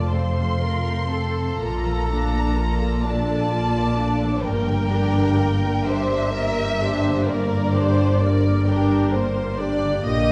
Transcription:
Already playing: F1 F2 F3 A3 F4 C5 F5 A5 C6
0.10 C4 A4 C5 C6
0.36 F5
0.60 A3 F4 A4 A#4
0.87 C5
1.11 C4 F4 A4
1.37 A3
1.61 A#1 A#2 A#3 F4 A#5
1.85 F3
2.09 A3 D4 A4
2.33 F4
2.56 A#3 F4 D5
2.81 A4
3.03 D4 A4 D5 A5
3.28 A4
3.51 A#3 F4 D5
3.75 F4
3.96 A3 D4 A4
4.23 F3
4.43 G1 G2 A#3 A#4 G5
4.68 D3
4.90 A#3 D4 G4
5.15 G4
5.36 A#3 A#4 D5
5.64 A#4
5.85 D4 G4 C5 D5 E5
6.12 A#4
6.34 A#3 A#4 D5
6.58 G4
6.81 A#3 D4 G4 C5
7.06 D3
7.26 G2 A#3 A#4 D5
7.53 A#3
7.73 D3 D4 G4 C5
7.98 G4
8.20 A#3 A#4 D5
8.45 A#4
8.66 D4 G4 A#4 D5 G5
8.92 A#4
9.13 A#3 A#4 C5 D5
9.38 G4
9.58 A#3 D4 G4 D5
9.84 D3
10.06 A#1 A#2 A#3 G4 D#5 D#6

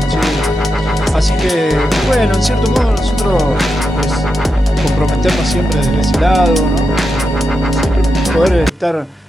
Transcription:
Already playing: F#1 D#3 G#3 B3 G#4 C#5 F#5 B5
0.01 closed hi-hat
0.12 G#1
0.23 snare, closed hi-hat
0.33 closed hi-hat
0.44 closed hi-hat, shaker
0.55 G#1
0.65 closed hi-hat
0.97 closed hi-hat
1.07 kick, closed hi-hat
1.18 G#1
1.28 closed hi-hat
1.39 snare, closed hi-hat
1.49 closed hi-hat, shaker
1.70 G#1, closed hi-hat
1.92 snare, closed hi-hat
2.02 G#1, closed hi-hat
2.13 closed hi-hat, shaker
2.34 closed hi-hat
2.45 shaker
2.66 closed hi-hat
2.76 G#1 C#4, kick, closed hi-hat
2.87 F#1
2.97 closed hi-hat
3.08 closed hi-hat
3.18 closed hi-hat, shaker
3.39 closed hi-hat
3.50 G#1
3.61 snare, clap, closed hi-hat
3.71 A#5, closed hi-hat
3.82 closed hi-hat, shaker
3.92 G#1
4.03 closed hi-hat
4.35 closed hi-hat
4.45 kick, closed hi-hat
4.56 G#1
4.66 closed hi-hat
4.77 snare, closed hi-hat
4.87 G#1, closed hi-hat
5.08 closed hi-hat
5.30 snare, clap, closed hi-hat
5.40 closed hi-hat
5.51 G#1, closed hi-hat, shaker
5.72 closed hi-hat
5.83 shaker
5.93 G#1
6.04 closed hi-hat
6.14 G#1, kick, closed hi-hat
6.25 F#1
6.35 closed hi-hat
6.46 closed hi-hat
6.56 closed hi-hat, shaker
6.77 closed hi-hat
6.88 G#1
6.99 snare, clap, closed hi-hat
7.09 closed hi-hat
7.20 closed hi-hat, shaker
7.31 G#1
7.41 closed hi-hat
7.73 closed hi-hat
7.83 kick, closed hi-hat
7.94 G#1
8.04 closed hi-hat
8.15 snare, closed hi-hat
8.25 B1, closed hi-hat, shaker
8.46 B1, kick, closed hi-hat

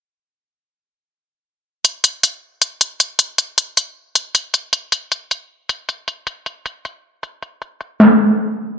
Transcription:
1.85 closed hi-hat
2.04 closed hi-hat
2.23 closed hi-hat
2.62 closed hi-hat
2.81 closed hi-hat
3.00 closed hi-hat
3.19 closed hi-hat
3.38 closed hi-hat
3.58 closed hi-hat
3.77 closed hi-hat
4.15 closed hi-hat
4.35 closed hi-hat
4.54 closed hi-hat
4.73 closed hi-hat
4.92 closed hi-hat
5.12 closed hi-hat
5.31 closed hi-hat
5.69 closed hi-hat
5.89 closed hi-hat
6.08 closed hi-hat
6.27 closed hi-hat
6.46 closed hi-hat
6.66 closed hi-hat
6.85 closed hi-hat
7.23 closed hi-hat
7.42 closed hi-hat
7.62 closed hi-hat
7.81 closed hi-hat
8.00 snare, open hi-hat

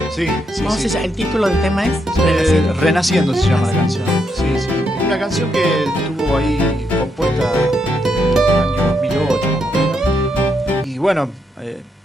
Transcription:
Already playing: D2 C5
0.27 D3 A3 C4 F#4 A4
0.48 G4
0.57 G1 G3 B3 D4 A4
0.90 G3 B3 D4 A4
1.21 G3 B3 D4 A4
1.25 A4
1.46 G4
1.52 D#2 D#3 G3 A#3 D4 G4
1.84 D2 D#3 G3 A#3 D4 G4
2.07 A#4
2.15 D#2 D#3 G3 A#3 D4 G4 C5
2.38 C5
2.47 F2 F3 G#3 C4 G4
2.80 F3 G#3 C4 G4
3.09 F3 G#3 C4 G4
3.13 G#4
3.33 G4
3.42 G2 D3 F3 B3 D4 G4
3.73 D3 F3 B3 D4 G4
3.95 A4
4.06 D3 F3 B3 D4 G4 B4
4.27 C5
4.37 C2 C3 G3 B3 E4 G4
4.55 G4
4.68 C3 G3 B3 E4 G4
4.86 A4
4.97 C3 G3 B3 E4 G4
5.30 G#1 D#3 G3 C4 D#4 G#4
5.35 G#4
5.54 C5
5.63 D#3 G3 C4 D#4 G#4
5.86 A#4
5.95 D#3 G3 C4 D#4 G#4
5.99 G#4
6.19 A4
6.26 A1 E3 G3 C#4 E4 A4
6.58 E3 G3 C#4 E4 A4
6.90 E3 G3 C#4 E4 A4
7.20 A1 D3 A3 C4 F#4 A4 C5
7.41 B4
7.52 B1 D3 A3 C4 F#4 A4
7.73 A4
7.84 A1 D3 A3 C4 F#4 A4
8.05 B4
8.15 G1 D3 F3 B3 D4 G4
8.36 D5
8.48 D3 F3 B3 D4 G4
8.77 D3 F3 B3 D4 G4
9.09 G#1 D#3 G3 C4 D#4 G#4
9.30 C5
9.42 D#3 G3 C4 D#4 G#4
9.61 A#4
9.73 D#3 G3 C4 D#4 G#4 C5
9.93 D5
10.03 C2 C3 G3 C4 D4 G4
10.34 B1 C3 G3 C4 D4 G4
10.66 C2 C3 G3 C4 D4 G4

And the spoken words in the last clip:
Sí, sí. ¿Cómo sí. Se, ¿El título del tema es? Renaciendo. Eh, Renaciendo se Renaciendo. llama la canción. Sí, sí. Es una canción que estuvo ahí compuesta desde el año 2008 más o menos. Y bueno, eh,